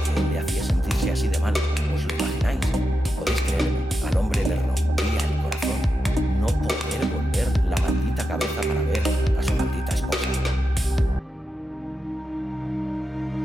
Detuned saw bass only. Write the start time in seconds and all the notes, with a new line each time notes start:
Already playing: D2
0.48 C2
0.70 C2
1.34 D2
2.20 C2
3.27 C2
3.91 C2
4.13 C2
4.77 D2
5.62 C2
6.48 D2
7.34 C2
7.55 C2
8.20 D2
9.05 C2
9.91 C2
10.55 C2
10.98 C2